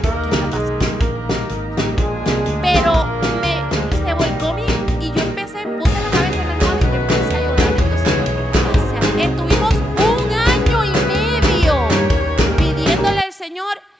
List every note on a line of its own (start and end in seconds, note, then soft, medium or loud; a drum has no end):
0.04 0.28 D#2 medium
0.04 0.77 D#3 medium
0.04 1.95 D#3 medium
0.04 0.49 A#3 medium
0.04 1.95 A#3 medium
0.04 1.94 D#4 medium
0.04 0.53 D#4 medium
0.04 0.97 G4 medium
0.04 0.49 A#4 loud
0.04 1.95 A#4 medium
0.04 kick loud
0.04 closed hi-hat medium
0.31 0.50 C#2 medium
0.31 0.43 A#3 medium
0.31 0.43 D#4 medium
0.31 0.43 G4 medium
0.31 0.43 D#5 medium
0.31 snare loud
0.31 closed hi-hat medium
0.51 0.94 B1 medium
0.51 1.02 G#3 medium
0.51 1.01 D#4 medium
0.51 1.01 G#4 medium
0.51 closed hi-hat loud
0.80 0.91 A#3 medium
0.80 0.91 D#4 medium
0.80 0.92 G4 medium
0.80 0.92 A#4 medium
0.80 kick medium
0.80 snare loud
0.80 closed hi-hat medium
1.00 1.42 A#1 medium
1.00 1.77 A#3 medium
1.00 1.95 D#4 medium
1.00 1.95 G4 medium
1.00 1.74 A#4 medium
1.00 kick loud
1.00 closed hi-hat medium
1.29 1.40 A#3 medium
1.29 1.40 D#4 medium
1.29 1.40 G4 medium
1.29 1.40 D#5 medium
1.29 snare loud
1.29 closed hi-hat medium
1.49 1.74 G#1 medium
1.49 closed hi-hat medium
1.76 1.95 A1 medium
1.76 1.88 A#3 medium
1.76 1.88 D#4 medium
1.76 1.88 G4 medium
1.76 1.88 D#5 medium
1.76 snare loud
1.76 closed hi-hat medium
1.92 2.00 G3 medium
1.97 2.22 A#1 loud
1.97 2.71 A#2 medium
1.97 3.88 F3 medium
1.97 2.74 G#3 medium
1.97 3.87 A#3 medium
1.97 3.88 D4 medium
1.97 2.91 D4 medium
1.97 2.91 F4 medium
1.97 3.88 G#4 medium
1.97 2.71 G#4 medium
1.97 kick loud
1.97 closed hi-hat medium
2.25 2.44 C2 medium
2.25 2.37 A#3 medium
2.25 2.37 F4 medium
2.25 2.37 G#4 medium
2.25 2.37 D5 medium
2.25 snare loud
2.25 closed hi-hat medium
2.46 2.88 D2 medium
2.46 closed hi-hat loud
2.74 2.85 A#3 medium
2.74 2.97 C4 medium
2.74 2.85 F4 medium
2.74 2.86 G#4 medium
2.74 2.95 C5 medium
2.74 2.86 F5 medium
2.74 kick medium
2.74 snare loud
2.74 closed hi-hat medium
2.94 3.36 A#1 loud
2.94 3.74 A#3 loud
2.94 3.88 D4 medium
2.94 3.88 F4 medium
2.94 3.72 A#4 medium
2.94 kick loud
2.94 closed hi-hat medium
3.23 3.34 A#3 medium
3.23 3.34 F4 medium
3.23 3.34 G#4 medium
3.23 3.34 D5 medium
3.23 snare loud
3.23 closed hi-hat medium
3.43 3.67 C#2 medium
3.43 closed hi-hat medium
3.71 3.89 D2 medium
3.71 3.94 G#3 medium
3.71 3.82 A#3 medium
3.71 3.82 F4 medium
3.71 3.82 G#4 medium
3.71 3.92 G#4 medium
3.71 3.83 C5 medium
3.71 snare medium
3.71 closed hi-hat medium
3.91 4.16 D#2 loud
3.91 4.64 D#3 medium
3.91 5.37 G3 medium
3.91 5.82 G3 medium
3.91 5.33 A#3 medium
3.91 5.82 A#3 medium
3.91 5.33 D#4 medium
3.91 5.82 D#4 medium
3.91 5.37 G4 medium
3.91 5.82 A#4 medium
3.91 kick loud
3.91 closed hi-hat medium
4.19 4.37 B1 medium
4.19 4.30 A#3 medium
4.19 4.31 D#4 medium
4.19 4.31 G4 medium
4.19 4.31 D#5 medium
4.19 snare loud
4.19 closed hi-hat medium
4.39 4.81 A#1 medium
4.39 closed hi-hat loud
4.67 4.79 A#3 medium
4.67 4.79 D#4 medium
4.67 4.79 G4 medium
4.67 4.79 A#4 medium
4.67 kick medium
4.67 snare loud
4.67 closed hi-hat medium
4.88 5.29 A#1 medium
4.88 kick medium
4.88 closed hi-hat medium
5.15 5.27 A#3 medium
5.15 5.27 D#4 medium
5.15 5.27 G4 medium
5.15 5.27 D#5 medium
5.15 snare loud
5.15 closed hi-hat medium
5.64 5.76 A#3 medium
5.64 5.76 D#4 medium
5.64 5.76 G4 medium
5.64 5.76 D#5 medium
5.85 6.15 G#1 loud
5.85 6.57 G#2 medium
5.85 6.80 F#3 medium
5.85 6.80 G#3 medium
5.85 6.78 B3 medium
5.85 6.80 B3 medium
5.85 6.78 D#4 medium
5.85 6.80 D#4 medium
5.85 6.78 G#4 loud
5.85 6.80 G#4 medium
5.85 kick loud
5.85 crash loud
6.12 6.31 C#2 medium
6.12 6.24 G#3 medium
6.12 6.24 B3 medium
6.12 6.24 D#4 medium
6.12 6.24 F#4 medium
6.12 6.24 B4 medium
6.12 snare loud
6.12 clap loud
6.12 ride medium
6.33 6.75 D#2 medium
6.33 ride medium
6.61 6.67 G#3 medium
6.61 6.67 B3 medium
6.61 6.67 D#4 medium
6.61 6.67 F#4 medium
6.61 6.67 C#5 medium
6.61 kick medium
6.61 snare loud
6.61 clap loud
6.61 ride medium
6.72 6.82 G#3 medium
6.72 6.82 B3 medium
6.72 6.82 D#4 medium
6.72 6.82 F#4 medium
6.72 6.82 C#5 medium
6.81 7.23 B1 loud
6.81 7.54 B2 medium
6.81 6.89 C#3 medium
6.81 7.76 A3 medium
6.81 7.76 B3 medium
6.81 7.76 C#4 medium
6.81 7.74 D#4 medium
6.81 7.74 F#4 medium
6.81 7.76 F#4 medium
6.81 7.78 B4 loud
6.81 kick loud
6.81 ride medium
6.88 7.79 D#3 medium
7.09 7.15 A3 medium
7.09 7.15 C#4 medium
7.09 7.15 D#4 medium
7.09 7.15 F#4 medium
7.09 7.16 B4 medium
7.09 snare loud
7.09 clap medium
7.09 ride medium
7.19 7.31 A3 medium
7.19 7.31 C#4 medium
7.19 7.31 D#4 medium
7.19 7.31 F#4 medium
7.19 7.31 B4 medium
7.30 7.71 D#2 loud
7.30 ride medium
7.58 7.69 A3 medium
7.58 7.69 C#4 medium
7.58 7.69 D#4 medium
7.58 7.69 F#4 medium
7.58 7.69 G#4 loud
7.58 kick loud
7.58 snare loud
7.58 clap loud
7.58 ride medium
7.78 8.02 E2 loud
7.78 8.73 E3 medium
7.78 8.50 E3 medium
7.78 8.72 G#3 medium
7.78 8.73 B3 medium
7.78 8.72 D#4 medium
7.78 8.72 G#4 medium
7.78 8.71 G#4 medium
7.78 8.54 C#5 loud
7.78 kick loud
7.78 ride medium
8.06 8.23 C#2 medium
8.06 8.17 G#3 medium
8.06 8.17 B3 medium
8.06 8.17 D#4 medium
8.06 8.17 E4 medium
8.06 8.17 B4 medium
8.06 snare loud
8.06 clap loud
8.06 ride medium
8.26 8.67 B1 loud
8.26 ride medium
8.54 8.59 G#3 medium
8.54 8.59 B3 medium
8.54 8.59 D#4 medium
8.54 9.47 D#4 medium
8.54 8.59 E4 medium
8.54 9.47 F#4 medium
8.54 8.60 B4 medium
8.54 9.22 C5 loud
8.54 kick medium
8.54 snare loud
8.54 clap loud
8.54 ride medium
8.64 8.74 G#3 medium
8.64 8.74 B3 medium
8.64 8.75 D#4 medium
8.64 8.75 E4 medium
8.64 8.75 C#5 medium
8.74 9.15 G#1 loud
8.74 9.46 G#2 medium
8.74 9.69 F#3 medium
8.74 9.69 G#3 medium
8.74 9.68 C4 medium
8.74 9.69 D#4 medium
8.74 9.68 G#4 medium
8.74 kick loud
8.74 ride medium
9.02 9.08 G#3 medium
9.02 9.08 C4 medium
9.02 9.08 D#4 medium
9.02 9.08 F#4 medium
9.02 9.08 C5 medium
9.02 snare loud
9.02 clap medium
9.02 ride medium
9.13 9.24 G#3 medium
9.13 9.24 C4 medium
9.13 9.24 D#4 medium
9.13 9.24 F#4 medium
9.13 9.24 C5 medium
9.23 9.63 C2 medium
9.23 ride medium
9.50 9.61 G#3 medium
9.50 9.61 C4 medium
9.50 9.62 D#4 medium
9.50 9.62 F#4 medium
9.50 9.62 A#4 loud
9.50 kick loud
9.50 snare loud
9.50 clap medium
9.50 ride medium
9.71 9.94 C#2 loud
9.71 10.43 C#3 medium
9.71 11.59 E3 medium
9.71 11.59 G#3 medium
9.71 11.59 B3 medium
9.71 10.63 B3 medium
9.71 11.60 C#4 medium
9.71 10.63 E4 medium
9.71 11.59 G#4 medium
9.71 10.63 G#4 medium
9.71 kick loud
9.71 ride medium
9.98 10.15 A#1 medium
9.98 10.09 G#3 medium
9.98 10.09 B3 medium
9.98 10.09 C#4 medium
9.98 10.10 E4 medium
9.98 10.10 B4 medium
9.98 snare loud
9.98 clap loud
9.98 ride medium
10.18 10.59 B1 loud
10.18 ride medium
10.46 10.52 G#3 medium
10.46 10.52 B3 medium
10.46 10.52 C#4 medium
10.46 10.52 E4 medium
10.46 10.52 B4 medium
10.46 kick loud
10.46 snare loud
10.46 clap loud
10.46 ride medium
10.56 10.67 G#3 medium
10.56 10.67 B3 medium
10.56 10.68 C#4 medium
10.56 10.68 E4 medium
10.56 10.68 B4 medium
10.66 11.07 C#2 loud
10.66 11.59 E4 medium
10.66 11.59 G#4 medium
10.66 11.63 B4 loud
10.66 kick loud
10.66 ride medium
10.94 11.00 G#3 medium
10.94 11.00 B3 medium
10.94 11.00 C#4 medium
10.94 11.00 E4 medium
10.94 11.00 C#5 medium
10.94 snare loud
10.94 clap loud
10.94 ride medium
11.05 11.16 G#3 medium
11.05 11.16 B3 medium
11.05 11.16 C#4 medium
11.05 11.16 E4 medium
11.05 11.16 B4 medium
11.15 11.55 D2 loud
11.15 ride medium
11.42 11.53 G#3 medium
11.42 11.53 B3 medium
11.42 11.53 C#4 medium
11.42 11.53 E4 medium
11.42 11.53 A#4 medium
11.42 kick loud
11.42 snare loud
11.42 clap loud
11.42 ride medium
11.63 11.86 D#2 loud
11.63 13.21 D#3 medium
11.63 12.35 D#3 medium
11.63 13.21 G3 medium
11.63 13.21 A#3 medium
11.63 13.21 C#4 medium
11.63 13.21 G4 medium
11.63 12.38 G4 medium
11.63 12.38 A#4 medium
11.63 12.39 C#5 loud
11.63 kick loud
11.63 ride medium
11.90 12.07 G2 medium
11.90 12.01 G3 medium
11.90 12.01 A#3 medium
11.90 12.01 C#4 medium
11.90 12.01 D#4 medium
11.90 12.02 A#4 medium
11.90 snare loud
11.90 clap loud
11.90 ride medium
12.10 12.51 D#2 medium
12.10 kick loud
12.10 ride medium
12.38 12.44 G3 medium
12.38 12.44 A#3 medium
12.38 12.44 C#4 medium
12.38 13.21 C#4 medium
12.38 12.44 D#4 medium
12.38 13.21 G4 medium
12.38 13.07 A#4 loud
12.38 12.44 A#4 medium
12.38 kick medium
12.38 snare loud
12.38 clap loud
12.38 ride medium
12.48 12.60 G3 medium
12.48 12.60 A#3 medium
12.48 12.60 C#4 medium
12.48 12.60 D#4 medium
12.48 12.60 A#4 medium
12.58 12.82 C#2 loud
12.58 kick loud
12.58 ride medium
12.86 13.04 B1 medium
12.86 12.92 G3 medium
12.86 12.92 A#3 medium
12.86 12.92 C#4 medium
12.86 12.92 D#4 medium
12.86 12.92 G4 medium
12.86 snare loud
12.86 clap loud
12.86 ride medium
12.97 13.08 G3 medium
12.97 13.08 A#3 medium
12.97 13.08 C#4 medium
12.97 13.08 D#4 medium
12.97 13.08 A#4 medium
13.07 13.21 G1 medium
13.07 ride medium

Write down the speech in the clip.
¿Qué habrá pasado? Pero me, se volcó mi, y yo empecé, puse la cabeza en el almohada y yo empecé a llorar. Y yo, Señor, gracias. Estuvimos un año y medio pidiéndole al Señor.